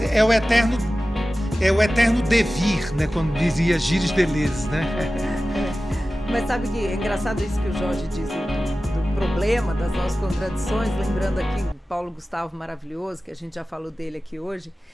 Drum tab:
SH |x--xx--xx--xxx-x|x--xx--xx--xxx-x|x--xx--xx--xxx-x|x--xx--xx--xxx-x|
SD |--------o-------|--------o-------|--------o-------|--------o-------|
BD |o-------o-------|o-------o-------|o-------o-------|o-------o-------|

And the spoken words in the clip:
mais. É o eterno é o eterno devir, né? Quando dizia Gires Deleuze, né? É. Mas sabe que é engraçado isso que o Jorge diz do, do, do, problema, das nossas contradições. Lembrando aqui o Paulo Gustavo maravilhoso, que a gente já falou dele aqui hoje.